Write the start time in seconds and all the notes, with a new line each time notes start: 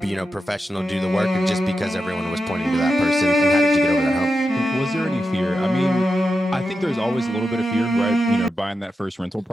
Already playing: F3
0.74 F#3
1.83 A3
2.65 C4
2.90 D4
3.97 C4
4.51 A3
5.04 F#3
6.65 G3
6.91 A3
7.16 A#3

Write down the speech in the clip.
you know professional to do the work or just because everyone was pointing to that person and how did you get over that hump was there any fear? I mean, I think there's always a little bit of fear, right? You know, buying that first rental Mm-hmm.